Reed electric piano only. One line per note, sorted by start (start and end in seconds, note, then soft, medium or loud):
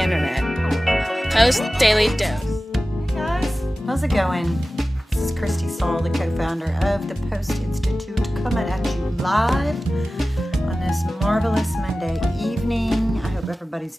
0.00 0.25 E3 medium
0.00 0.25 G#3 medium
0.00 0.26 B3 medium
0.00 0.26 C#4 medium
0.00 0.26 G#4 medium
0.06 0.23 C#5 medium
0.24 0.38 E4 soft
0.36 1.02 E3 medium
0.36 1.02 G#3 medium
0.36 1.02 B3 medium
0.36 1.02 C#4 medium
0.36 0.93 G#4 medium
0.58 0.72 B4 medium
0.74 0.91 A#4 medium
0.94 1.07 G#4 medium
1.07 1.25 F#4 medium
1.24 1.39 E4 medium
1.37 1.83 D#3 medium
1.37 1.83 F#3 medium
1.37 1.58 A#3 medium
1.37 1.83 C#4 medium
1.37 1.84 F4 medium
1.59 1.68 A#3 medium
2.06 2.51 D#3 medium
2.06 2.51 F#3 medium
2.06 2.51 A#3 medium
2.06 2.51 C#4 medium
2.06 2.52 D#4 medium
2.42 2.75 A3 medium
2.42 2.75 A4 medium
2.74 2.98 C3 medium
2.74 2.98 F#3 medium
2.74 2.98 G#3 medium
2.74 2.98 A#3 medium
2.74 3.10 D#4 medium
2.74 2.99 F4 medium
2.74 3.08 G#4 medium
3.08 3.53 C3 medium
3.08 3.53 F#3 medium
3.08 3.53 G#3 medium
3.08 3.53 A#3 medium
3.08 3.42 C4 medium
3.08 3.43 F#4 medium
3.08 3.42 G#4 medium
3.08 3.42 C5 medium
3.45 3.78 C4 medium
3.45 3.78 F#4 medium
3.45 3.78 G#4 medium
3.45 3.78 C5 medium
3.76 4.00 C3 medium
3.76 4.00 F#3 medium
3.76 4.00 G#3 medium
3.76 4.00 A#3 medium
3.76 4.01 F4 medium
4.11 4.76 C3 loud
4.11 4.76 F#3 medium
4.11 4.76 G#3 medium
4.11 4.76 A#3 medium
4.11 4.77 C4 loud
5.12 5.68 C#3 medium
5.12 5.69 E3 medium
5.12 5.69 B3 medium
5.12 5.48 E4 medium
5.16 5.48 A3 medium
5.16 5.48 A4 medium
5.48 5.80 G#3 medium
5.48 5.81 C#4 medium
5.48 5.81 E4 medium
5.48 5.81 G#4 medium
5.78 6.45 C#3 medium
5.78 6.45 E3 medium
5.78 6.46 G#3 medium
5.78 6.18 B3 medium
5.78 5.82 A#4 medium
5.78 6.14 B4 medium
5.82 6.18 E4 medium
5.82 6.15 G#4 medium
6.18 6.50 B3 medium
6.18 6.50 E4 medium
6.18 6.50 G#4 medium
6.18 6.50 B4 medium
6.81 7.26 D#3 medium
6.81 7.26 F#3 medium
6.81 7.26 A#3 medium
6.81 7.26 C#4 medium
6.81 7.27 F4 loud
7.47 7.93 D#3 medium
7.47 7.93 F#3 medium
7.47 7.93 A#3 medium
7.47 7.94 C#4 medium
7.47 7.94 G#4 medium
7.85 8.18 A3 medium
7.85 8.18 A4 medium
8.17 8.40 C3 medium
8.17 8.40 F#3 medium
8.17 8.20 G#3 medium
8.17 8.41 A#3 medium
8.17 8.21 F4 medium
8.21 8.49 G#3 medium
8.21 8.53 D#4 medium
8.21 8.53 F4 medium
8.21 8.53 G#4 medium
8.50 8.95 C3 medium
8.50 8.95 F#3 medium
8.50 8.95 G#3 medium
8.50 8.95 A#3 medium
8.50 8.86 C4 medium
8.50 8.85 F#4 medium
8.50 8.85 C5 medium
8.50 8.95 F5 medium
8.54 8.86 G#4 medium
8.87 9.07 C4 medium
8.87 9.07 F#4 medium
8.87 9.08 G#4 medium
8.87 9.07 C5 medium
9.18 9.41 C3 medium
9.18 9.42 F#3 medium
9.18 9.42 G#3 medium
9.18 9.42 A#3 medium
9.18 9.42 F4 medium
9.51 10.17 C3 loud
9.51 10.17 F#3 medium
9.51 10.17 G#3 medium
9.51 10.17 A#3 medium
9.51 10.18 F4 loud
9.89 10.07 A#4 medium
10.06 10.21 G4 medium
10.20 10.39 G#4 medium
10.37 10.53 C5 medium
10.52 11.09 C#3 medium
10.52 11.09 E3 medium
10.52 11.09 G#3 medium
10.52 11.10 B3 medium
10.52 11.10 E4 medium
10.52 10.72 D#5 medium
10.74 10.88 F#5 medium
10.89 11.07 G#5 loud
11.09 11.23 B4 medium
11.21 11.86 C#3 medium
11.21 11.86 E3 medium
11.21 11.86 G#3 medium
11.21 11.87 B3 medium
11.21 11.87 E4 medium
11.21 11.41 E5 medium
11.41 11.56 G#5 medium
11.56 11.75 A#5 medium
11.75 11.89 G#5 medium
11.90 12.08 F#5 medium
12.09 12.24 E5 medium
12.21 12.66 D#3 medium
12.21 12.66 F#3 medium
12.21 12.66 A#3 medium
12.21 12.67 C#4 medium
12.21 12.67 F4 medium
12.21 12.42 F5 medium
12.44 12.58 C#5 medium
12.56 12.75 A#4 medium
12.77 12.91 F#4 medium
12.88 13.33 D#3 medium
12.88 13.34 F#3 medium
12.88 13.34 A#3 soft
12.88 13.34 C#4 medium
12.88 13.54 F4 medium
12.88 13.35 G#4 medium